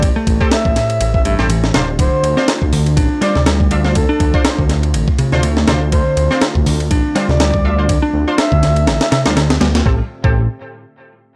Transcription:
0.00 0.12 A1 loud
0.00 9.82 A3 medium
0.00 1.70 E4 medium
0.00 1.70 G4 medium
0.00 1.70 C5 medium
0.00 0.11 D5 loud
0.00 kick loud
0.00 ride medium
0.16 0.64 A3 loud
0.27 0.38 A1 loud
0.27 kick loud
0.27 ride medium
0.40 1.36 C4 loud
0.40 1.36 G4 medium
0.40 1.36 A4 loud
0.40 kick loud
0.51 1.12 E5 medium
0.51 snare loud
0.51 ride medium
0.65 0.74 A1 loud
0.65 1.13 A2 medium
0.65 kick medium
0.76 snare soft
0.76 ride medium
0.90 ride soft
1.01 1.35 A1 loud
1.01 ride medium
1.14 1.21 E5 medium
1.14 kick medium
1.25 1.49 G2 loud
1.25 1.34 E5 medium
1.25 ride medium
1.39 1.71 A1 medium
1.39 1.48 C4 loud
1.39 1.48 G4 loud
1.39 1.48 A4 loud
1.39 snare soft
1.50 1.73 E3 medium
1.50 ride medium
1.64 snare medium
1.74 2.09 D1 medium
1.74 1.81 C3 medium
1.74 9.82 D3 medium
1.74 9.82 C4 medium
1.74 1.92 D4 loud
1.74 9.82 F4 medium
1.74 1.92 F4 medium
1.74 1.92 C5 loud
1.74 snare loud
1.74 ride medium
1.99 2.36 D3 medium
1.99 2.48 C5 loud
1.99 kick loud
1.99 ride medium
2.23 2.35 D2 loud
2.23 ride medium
2.37 2.46 C4 loud
2.37 3.19 D4 medium
2.37 3.19 F4 medium
2.37 3.19 C5 loud
2.37 snare soft
2.48 snare loud
2.48 ride medium
2.62 2.99 D2 medium
2.62 kick medium
2.73 2.96 D3 medium
2.73 open hi-hat medium
2.86 ride soft
2.97 3.09 A1 medium
2.97 3.21 D4 medium
2.97 kick loud
2.97 ride medium
3.21 3.34 G3 loud
3.21 3.33 D4 loud
3.21 3.33 F4 medium
3.21 3.33 C5 loud
3.21 3.41 D5 medium
3.21 snare soft
3.21 ride medium
3.35 3.68 D2 medium
3.35 3.44 C3 loud
3.35 snare soft
3.46 3.94 G3 medium
3.46 snare loud
3.46 ride medium
3.60 kick loud
3.71 4.06 D2 loud
3.71 3.82 D4 medium
3.71 3.82 F4 medium
3.71 3.82 E5 medium
3.71 ride medium
3.84 3.94 D4 medium
3.84 3.94 F4 medium
3.84 3.94 C5 medium
3.84 snare soft
3.95 4.34 A4 loud
3.95 kick loud
3.95 ride medium
4.09 4.57 D4 loud
4.20 4.32 D2 loud
4.20 kick loud
4.20 ride medium
4.34 5.29 D4 loud
4.34 5.29 F4 medium
4.34 5.29 C5 loud
4.34 kick loud
4.45 snare loud
4.45 ride medium
4.58 4.95 D2 medium
4.58 5.06 D3 medium
4.58 kick loud
4.69 snare soft
4.69 ride medium
4.83 ride soft
4.94 5.05 A1 medium
4.94 ride medium
5.08 kick loud
5.18 5.42 C3 loud
5.18 ride medium
5.32 5.65 D2 medium
5.32 5.42 D4 loud
5.32 5.41 F4 loud
5.32 5.42 C5 loud
5.32 snare soft
5.43 5.67 A3 medium
5.43 ride medium
5.57 snare medium
5.68 6.02 D2 loud
5.68 5.74 C3 medium
5.68 5.85 D4 loud
5.68 5.85 F4 medium
5.68 5.85 C5 loud
5.68 snare loud
5.68 ride medium
5.92 6.29 D3 medium
5.92 6.41 C5 loud
5.92 kick loud
5.92 ride medium
6.17 6.28 D2 loud
6.17 ride medium
6.31 6.39 C4 loud
6.31 7.13 D4 loud
6.31 7.13 F4 medium
6.31 7.13 C5 loud
6.31 snare soft
6.41 snare loud
6.41 ride medium
6.55 6.92 D2 medium
6.55 kick loud
6.66 6.90 D3 medium
6.66 open hi-hat medium
6.80 ride soft
6.91 7.02 A1 medium
6.91 7.14 D4 medium
6.91 kick loud
6.91 ride medium
7.15 7.28 G3 loud
7.15 7.27 D4 loud
7.15 7.27 F4 medium
7.15 7.27 C5 loud
7.15 snare soft
7.15 ride medium
7.29 7.61 D2 medium
7.29 7.38 C3 loud
7.29 7.98 D5 loud
7.29 snare soft
7.40 7.88 G3 medium
7.40 snare loud
7.40 ride medium
7.54 kick loud
7.64 7.99 D2 loud
7.64 7.76 D4 medium
7.64 7.76 F4 medium
7.64 7.76 E5 medium
7.78 7.87 D4 medium
7.78 7.87 F4 medium
7.78 7.87 C5 medium
7.89 kick loud
7.89 ride medium
8.02 8.51 D4 loud
8.14 8.25 D2 loud
8.27 9.23 D4 loud
8.27 9.23 F4 medium
8.27 9.23 C5 loud
8.38 8.99 E5 loud
8.38 snare loud
8.38 ride medium
8.52 8.89 D2 medium
8.52 9.00 D3 medium
8.52 kick medium
8.63 snare soft
8.63 ride medium
8.76 ride soft
8.87 8.99 A1 medium
8.87 snare loud
8.87 ride medium
9.01 9.08 E5 medium
9.01 snare loud
9.01 ride medium
9.12 9.23 C3 loud
9.12 9.21 E5 medium
9.12 snare loud
9.12 ride medium
9.26 9.59 D2 medium
9.26 9.34 G3 medium
9.26 9.35 D4 loud
9.26 9.35 F4 medium
9.26 9.35 C5 loud
9.26 snare loud
9.26 ride medium
9.36 9.47 D3 medium
9.36 snare loud
9.36 ride medium
9.50 snare loud
9.50 ride medium
9.61 9.82 D2 loud
9.61 9.67 G3 loud
9.61 snare loud
9.61 ride medium
9.75 snare loud
9.75 ride medium
9.85 10.01 A1 loud
9.85 10.00 A2 medium
9.85 10.01 C4 medium
9.85 10.01 G4 medium
9.85 10.01 A4 loud
9.85 kick loud
10.24 10.47 A1 loud
10.24 10.47 A2 medium
10.24 10.42 C4 medium
10.24 10.42 G4 medium
10.24 10.42 A4 medium
10.24 kick loud

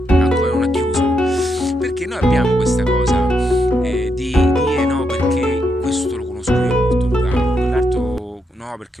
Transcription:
0.09 2.19 D#2 medium
0.09 0.27 C#4 loud
0.09 0.32 F#4 loud
0.09 frame drum medium
0.31 0.48 A4 medium
0.31 0.75 B4 loud
0.52 0.70 C#4 medium
0.52 frame drum soft
0.74 0.91 F#4 medium
0.74 0.96 A4 medium
0.94 1.29 C#4 medium
0.94 1.18 G#4 loud
0.94 frame drum medium
1.16 1.57 F#4 medium
1.16 frame drum soft
1.38 1.55 F#4 medium
1.58 1.76 C#4 medium
1.58 frame drum soft
1.80 2.14 F#4 medium
2.21 4.31 B1 medium
2.21 2.40 B3 loud
2.21 2.43 G#4 loud
2.21 frame drum medium
2.44 2.61 A4 medium
2.44 2.84 A4 medium
2.65 2.82 B3 medium
2.65 frame drum soft
2.87 3.04 F#4 medium
2.87 3.06 B4 loud
3.07 3.42 B3 medium
3.07 3.30 G#4 loud
3.07 frame drum medium
3.28 3.89 F#4 medium
3.28 frame drum soft
3.50 3.67 F#4 loud
3.71 3.88 B3 medium
3.71 frame drum soft
3.93 4.27 F#4 medium
4.34 6.44 D#2 medium
4.34 4.52 C#4 loud
4.34 4.57 F#4 loud
4.34 frame drum medium
4.55 4.73 A4 medium
4.55 4.67 B4 medium
4.67 4.78 A4 medium
4.77 4.94 C#4 medium
4.77 5.08 C#5 loud
4.99 5.16 F#4 medium
5.10 5.22 C#5 loud
5.19 5.54 C#4 medium
5.19 5.43 B4 loud
5.19 frame drum medium
5.42 6.23 A4 loud
5.42 frame drum soft
5.63 5.80 F#4 medium
5.83 6.00 C#4 medium
5.83 frame drum soft
6.05 6.39 F#4 medium
6.47 8.18 B1 medium
6.47 6.64 B3 medium
6.47 6.70 F#4 medium
6.47 frame drum medium
6.69 6.86 A4 medium
6.69 7.14 B4 medium
6.90 7.07 B3 medium
6.90 frame drum soft
7.12 7.28 F#4 medium
7.12 7.20 A4 medium
7.31 7.67 B3 medium
7.31 frame drum medium
7.36 7.56 G#4 medium
7.53 frame drum soft
7.57 7.95 F#4 medium
7.75 7.92 F#4 medium
7.96 8.13 B3 medium

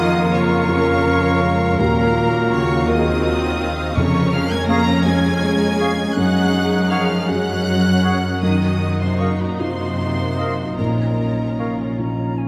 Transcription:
0.00 1.74 F2 medium
0.00 1.75 F2 medium
0.00 0.32 D#3 medium
0.00 0.68 A#3 medium
0.00 1.78 A#3 medium
0.00 1.48 F4 medium
0.00 3.80 F4 medium
0.00 2.87 A#4 medium
0.00 3.96 A#4 medium
0.00 0.31 D#5 loud
0.00 3.97 F5 medium
0.00 0.31 D#6 loud
0.32 1.79 C#3 medium
0.32 1.76 C#5 medium
0.32 1.79 C#6 loud
0.69 1.04 C#4 medium
0.69 1.75 F4 medium
0.69 1.75 A#4 medium
1.05 1.41 C#4 medium
1.43 1.79 G#3 medium
1.78 3.97 D#2 medium
1.78 3.93 D#2 medium
1.78 2.50 A#2 medium
1.78 3.80 F#3 medium
1.78 2.88 A#3 medium
1.78 3.93 F#4 medium
1.78 2.51 A#4 medium
1.78 2.51 A#5 loud
2.52 2.88 C#3 medium
2.52 2.87 C#5 medium
2.52 2.88 C#6 loud
2.88 3.97 D#3 medium
2.88 3.97 C4 medium
2.88 3.24 G#4 medium
2.88 3.93 A#4 medium
2.88 3.97 D#5 medium
2.88 3.93 F5 medium
2.88 3.98 D#6 loud
3.24 3.61 F#4 medium
3.61 3.97 F5 medium
3.97 6.16 F2 medium
3.97 6.12 F2 medium
3.97 5.02 F2 loud
3.97 4.32 C#3 medium
3.97 8.38 G#3 medium
3.97 8.38 C#4 medium
3.97 6.17 C#4 medium
3.97 5.06 A#4 medium
3.97 4.33 C#5 medium
3.97 4.33 C#6 loud
4.34 4.51 F3 medium
4.34 4.51 F5 medium
4.34 4.52 F6 loud
4.50 4.69 G#3 medium
4.50 4.69 G#5 medium
4.50 4.69 G#6 loud
4.69 5.06 A#3 medium
4.69 4.82 G#4 medium
4.69 4.82 C#5 medium
4.69 4.86 F5 medium
4.69 5.05 A#5 medium
4.69 5.05 A#6 loud
5.05 6.17 G#3 medium
5.05 6.12 C#4 medium
5.05 6.12 G#4 medium
5.05 6.15 G#4 medium
5.05 6.16 G#5 medium
5.05 6.17 G#6 loud
5.80 5.92 G#4 medium
5.80 5.93 C#5 medium
5.80 5.97 F5 medium
6.16 10.78 F#2 medium
6.16 8.39 F#2 medium
6.16 6.89 F#3 medium
6.16 7.26 D#4 medium
6.16 7.26 G#4 medium
6.16 6.89 F#5 medium
6.16 6.90 F#6 loud
6.90 7.28 F3 medium
6.90 7.04 G#4 medium
6.90 7.04 C#5 medium
6.90 7.28 F5 medium
6.90 7.08 F#5 medium
6.90 7.28 F6 medium
7.28 8.43 F#3 medium
7.28 8.42 C#4 medium
7.28 8.38 C#4 soft
7.28 8.41 F#4 medium
7.28 8.39 G#4 medium
7.28 8.42 F#5 medium
7.28 8.43 F#6 loud
8.04 8.18 G#4 medium
8.04 8.17 C#5 medium
8.04 8.22 F#5 medium
8.43 10.75 F#2 medium
8.43 8.99 D#3 medium
8.43 10.74 A#3 medium
8.43 10.74 D#4 medium
8.43 12.48 D#4 medium
8.43 10.74 F#4 medium
8.43 8.99 D#5 medium
8.43 8.99 D#6 medium
9.00 9.19 C3 medium
9.00 9.20 C5 medium
9.00 9.21 C6 medium
9.20 9.39 C#3 medium
9.20 9.34 A#4 medium
9.20 9.39 C#5 medium
9.20 9.33 D#5 medium
9.20 9.38 F5 medium
9.20 9.39 C#6 medium
9.39 9.59 A#2 medium
9.39 9.59 A#4 medium
9.39 9.60 A#5 medium
9.59 10.79 C3 medium
9.59 10.75 D#4 soft
9.59 10.75 F4 soft
9.59 10.78 C5 medium
9.59 10.79 C6 medium
10.38 10.53 A#4 medium
10.38 10.52 D#5 medium
10.38 10.57 F5 medium
10.78 12.48 A#1 medium
10.78 12.48 A#2 soft
10.78 11.98 A#2 medium
10.78 11.95 A#2 medium
10.78 12.48 C#4 medium
10.78 12.48 F4 soft
10.78 11.96 A#4 medium
10.78 11.96 A#5 medium
11.59 11.73 A#4 soft
11.59 11.73 C#5 soft
11.59 11.77 F5 soft
11.98 12.48 F3 soft
11.98 12.48 C#4 soft
11.98 12.39 A#5 medium
12.38 12.48 G#5 medium

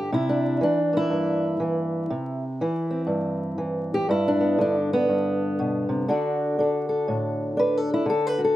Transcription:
0.00 0.11 D3 medium
0.00 0.46 G3 soft
0.00 0.11 G4 medium
0.12 0.61 C3 medium
0.12 0.78 E4 medium
0.29 0.61 D4 medium
0.61 1.58 E3 medium
0.61 1.44 D4 medium
0.93 2.08 A#3 soft
0.93 2.44 E4 loud
1.10 2.07 G2 medium
1.60 2.07 E3 medium
2.10 2.59 C3 medium
2.61 3.57 E3 medium
2.61 3.93 E4 soft
2.91 4.06 C4 soft
3.07 4.05 G2 medium
3.58 4.06 E3 medium
3.94 4.09 G4 medium
4.09 5.08 G2 medium
4.09 4.76 E4 medium
4.28 4.59 D4 medium
4.41 4.92 B3 soft
4.58 6.07 D3 medium
4.58 4.93 D4 medium
4.93 6.08 B3 loud
5.09 6.06 G2 medium
5.59 5.89 B2 medium
5.89 6.08 C3 medium
6.08 8.04 D3 medium
6.08 6.58 D4 medium
6.08 8.06 F#4 medium
6.08 6.60 A4 soft
6.59 7.56 D4 medium
6.59 6.88 A4 medium
6.89 7.57 A4 soft
7.08 8.05 A2 medium
7.57 8.05 D4 medium
7.57 7.77 B4 medium
7.77 7.92 A4 medium
7.94 8.09 E4 medium
8.06 8.56 D3 medium
8.06 8.27 A4 medium
8.27 8.42 B4 loud
8.38 8.56 F#4 soft
8.44 8.56 A4 medium

